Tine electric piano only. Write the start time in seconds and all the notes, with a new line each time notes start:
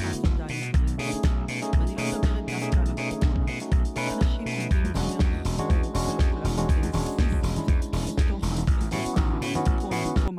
Already playing: A3 B3 E4 F#4
0.98 A3 C#4 D#4 G#4
1.62 A3 C#4 D#4 G#4
1.97 A3 C#4 D#4 G#4
2.61 A3 C#4 D#4 G#4
2.97 A3 C#4 D#4 G#4
3.61 A3 C#4 D#4 F#4
3.96 A3 C#4 D#4 B4
4.95 G#3 C#4 D4 F#4
5.59 G#3 C#4 D4 F#4
5.94 G#3 C#4 D4 F#4
6.58 G#3 C#4 D4 F#4
6.92 G#3 C#4 D4 F#4
7.56 G#3 C#4 D4 E4
8.91 B3 C#4 E4 F#4
9.55 B3 C#4 E4 F#4
9.90 B3 C#4 E4 F#4